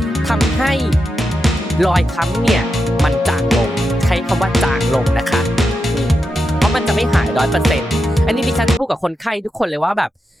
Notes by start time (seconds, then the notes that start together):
Already playing: F#3 G#3 A#3 D#4
0.02 closed hi-hat
0.15 D#2 C#4, closed hi-hat
0.28 D#2, closed hi-hat
0.41 D#2 D#4, kick, snare, closed hi-hat
0.54 kick
0.67 D#2, closed hi-hat
0.80 D#2, closed hi-hat
0.93 D#2, kick, closed hi-hat
1.06 closed hi-hat
1.18 A#1, snare, closed hi-hat
1.31 D#2, closed hi-hat
1.44 D#2, kick, snare, closed hi-hat
1.57 closed hi-hat
1.70 D#2, closed hi-hat
1.83 D#2, closed hi-hat
1.96 A#1 F3 A#3 C#4, kick, closed hi-hat
2.09 C#4, closed hi-hat
2.22 A#1 F4, open hi-hat
2.35 A#1 A#4, closed hi-hat
2.48 A#1 F4 A#4, kick, snare, closed hi-hat
2.61 C#4
2.74 A#1 A#3 A#4, open hi-hat
2.87 A#1 C#4, closed hi-hat
2.99 A#1 A#3 C#5, kick, snare, closed hi-hat
3.12 C#4, closed hi-hat
3.25 F2 F4 A#4, open hi-hat
3.38 A#1 A#4, closed hi-hat
3.51 A#1 F4 G#4, kick, snare, closed hi-hat
3.64 C#4, closed hi-hat
3.77 A#1 A#3, open hi-hat
3.90 A#1 C#4, closed hi-hat
4.03 A#1 A#3, kick, closed hi-hat
4.16 C#4, closed hi-hat
4.29 A#1 F4, open hi-hat
4.42 A#1 A#4, closed hi-hat
4.55 A#1 F4 A#4, kick, snare, closed hi-hat
4.68 C#4, kick
4.81 A#1 A#3 A#4, open hi-hat
4.93 A#1 C#4, closed hi-hat
5.06 A#1 A#3 C#5, kick, closed hi-hat
5.19 C#4, closed hi-hat
5.32 F2 F4 A#4, snare, open hi-hat
5.45 A#1 A#4, closed hi-hat
5.58 A#1 F4 G#4, kick, snare, closed hi-hat
5.71 C#4, closed hi-hat
5.84 A#1 A#3, open hi-hat
5.97 A#1 C#4, open hi-hat
6.10 D#2 F#3 A#3 D#4, kick, closed hi-hat
6.23 D#4, closed hi-hat
6.36 D#2 F#4, open hi-hat
6.49 D#2 A#4, closed hi-hat
6.62 D#2 F#4 G#4, kick, snare, closed hi-hat
6.75 D#4
6.87 D#2 A#3 G#4, open hi-hat
7.00 D#2 D#4, closed hi-hat
7.13 D#2 A#3, kick, snare, closed hi-hat
7.26 D#4, closed hi-hat
7.39 A#1 F#4, open hi-hat
7.52 D#2 A#4, closed hi-hat
7.65 D#2 F#4 A#4, kick, snare, closed hi-hat
7.78 D#4, closed hi-hat
7.91 D#2 A#3 G#4, open hi-hat
8.04 D#2 D#4, closed hi-hat
8.17 D#2 A#3 C#4 A#4, kick, closed hi-hat
8.30 D#4, closed hi-hat
8.42 D#2 F#4, open hi-hat
8.55 D#2 A#4, closed hi-hat
8.68 D#2 F#4, kick, snare, closed hi-hat